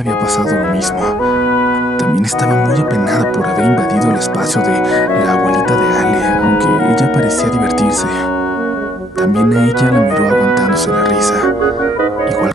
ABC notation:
X:1
M:6/8
L:1/16
Q:3/8=106
K:E
V:1 name="Flute"
g4 d2 e2 f2 g2 | b8- b2 z2 | f4 c2 d2 e2 d2 | f8- f2 z2 |
[K:B] f4 d2 e2 f2 g2 | b4 f2 g2 a2 b2 | f4 d2 e2 f2 g2 | a6 z6 |
F2 G2 A2 B2 c2 d2 | B4 E2 G6 | c'2 c'2 c'2 b2 b2 b2 |]
V:2 name="Oboe"
G4 D2 E2 F2 G2 | B8- B2 z2 | d2 B2 d2 B2 d2 B2 | c2 ^A2 c2 d2 B2 d2 |
[K:B] B6 c6 | B6 B6 | A6 G6 | F8- F2 z2 |
F2 G2 A2 B2 c2 d2 | B4 E2 G6 | f2 f2 f2 d2 d2 d2 |]
V:3 name="Clarinet"
G4 D2 E2 F2 G2 | B8- B2 z2 | D2 F2 D2 F2 D2 F2 | E2 F2 E2 D2 F2 D2 |
[K:B] D6 C6 | D6 D6 | D6 E3 D3 | C8- C2 z2 |
F2 G2 A2 B2 c2 d2 | B4 E2 G6 | F2 G2 A2 B2 c4 |]
V:4 name="French horn" clef=bass
G,4 D,2 E,2 F,2 G,2 | B,8- B,2 z2 | D,2 F,2 D,2 F,2 D,2 F,2 | E,2 F,2 E,2 D,2 F,2 D,2 |
[K:B] F,6 F,6 | F,6 G,6 | A,6 B,6 | F,6 A,2 G,2 F,2 |
F,2 G,2 A,2 B,2 C2 D2 | B,4 E,2 G,6 | C2 C2 C2 D2 D2 D2 |]
V:5 name="Bassoon" clef=bass
G,,4 D,,2 E,,2 F,,2 G,,2 | B,,8- B,,2 z2 | B,,12 | F,,6 B,,6 |
[K:B] B,,6 A,,6 | B,,6 G,,6 | F,,6 E,,6 | F,,8- F,,2 z2 |
F,,2 G,,2 A,,2 B,,2 C,2 D,2 | B,,4 E,,2 G,,6 | A,,6 G,,6 |]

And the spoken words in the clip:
había pasado lo mismo. También estaba muy apenada por haber invadido el espacio de la abuelita de Ale, aunque ella parecía divertirse. También a ella la miró aguantándose la risa, igual